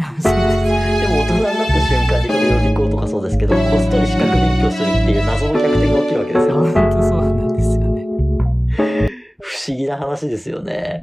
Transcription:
0.25 fingered electric bass F#1, tine electric piano A3 F#4 G#4 E5, string section F#4 F#5
0.66 string section G#4 G#5
1.08 fingered electric bass A1
1.47 string section A4 A5
1.69 fingered electric bass C#2
1.89 fingered electric bass B1
2.29 tine electric piano A3 D#4 G#4 C#5, string section G#4 G#5
2.50 fingered electric bass A1
2.71 fingered electric bass G#1
3.32 fingered electric bass G#1
3.51 fingered electric bass A1, tine electric piano F#3 D4 E4 C#5, string section E4 E5
3.92 string section F#4 F#5
4.34 fingered electric bass B1
4.73 string section E4 E5
4.94 fingered electric bass A1
5.14 fingered electric bass G1, string section E4 E5
5.54 tine electric piano B3 F#4 A4 D5, string section D4 D5
5.75 fingered electric bass A1
6.35 tine electric piano B3 F#4 A4 C#5
6.75 fingered electric bass F#1, tine electric piano A3 F#4 G#4 E5
7.58 fingered electric bass A1
8.19 fingered electric bass C#2
8.39 fingered electric bass B1
8.79 tine electric piano A3 D#4 G#4 C#5
9.00 fingered electric bass A1

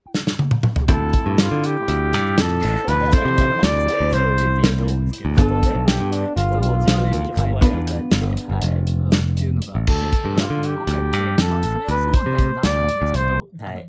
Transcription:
0.15 snare
0.27 snare
0.39 high tom
0.51 mid tom
0.63 mid tom
0.76 floor tom
0.88 picked electric bass D2, hollow-body jazz guitar C4 E4 F4 A4, trumpet A4, kick, closed hi-hat
1.13 kick, closed hi-hat
1.26 picked electric bass G2
1.38 trumpet F4, snare, closed hi-hat
1.51 picked electric bass D3
1.64 trumpet G4, closed hi-hat
1.88 picked electric bass D2, closed hi-hat
2.13 picked electric bass G2, snare, closed hi-hat
2.38 picked electric bass F2, trumpet A4, snare, closed hi-hat
2.63 picked electric bass A1, closed hi-hat
2.88 picked electric bass D2, trumpet B4, closed hi-hat
3.12 hollow-body jazz guitar C4 E4 F4 A4, trumpet C5, kick, closed hi-hat
3.25 picked electric bass C3
3.38 kick, closed hi-hat
3.63 picked electric bass D2, trumpet D5, snare, closed hi-hat
3.88 closed hi-hat
4.00 picked electric bass D2
4.13 picked electric bass C2, trumpet C5, closed hi-hat
4.38 closed hi-hat
4.64 snare, closed hi-hat
4.88 closed hi-hat
5.13 closed hi-hat
5.25 picked electric bass D2
5.37 picked electric bass G1, hollow-body jazz guitar B3 D4 F4 A4, trombone A4, kick, closed hi-hat
5.63 kick, closed hi-hat
5.75 picked electric bass B1
5.86 trombone G4, snare, closed hi-hat
6.00 picked electric bass G2
6.12 trombone D4, closed hi-hat
6.36 picked electric bass G1, trombone F4, closed hi-hat
6.61 picked electric bass B1, trombone F4, closed hi-hat
6.86 picked electric bass B1, snare, closed hi-hat
7.12 picked electric bass D2, closed hi-hat
7.37 picked electric bass G1, closed hi-hat
7.61 hollow-body jazz guitar B3 D4 F4 B4, kick, closed hi-hat
7.73 picked electric bass E2
7.87 closed hi-hat
8.12 picked electric bass G1, snare, closed hi-hat
8.37 closed hi-hat
8.50 picked electric bass G1
8.62 picked electric bass F1, closed hi-hat
8.87 closed hi-hat
9.12 snare, closed hi-hat
9.37 closed hi-hat
9.62 closed hi-hat
9.75 picked electric bass A1
9.87 picked electric bass D2, trumpet A4, kick, crash
10.13 kick, closed hi-hat
10.25 picked electric bass G2
10.38 trumpet F4, snare, closed hi-hat
10.50 picked electric bass D3
10.63 trumpet G4, closed hi-hat
10.87 picked electric bass D2, closed hi-hat
11.13 picked electric bass G2, closed hi-hat
11.38 picked electric bass F2, trumpet A4, snare, closed hi-hat
11.63 picked electric bass A1, closed hi-hat
11.88 picked electric bass D2, trumpet B4, closed hi-hat
12.13 trumpet C5, kick, closed hi-hat
12.26 picked electric bass C3
12.38 kick, closed hi-hat
12.63 picked electric bass D2, trumpet D5, snare, closed hi-hat
12.89 closed hi-hat
13.02 picked electric bass D2
13.13 picked electric bass C2, trumpet C5, closed hi-hat

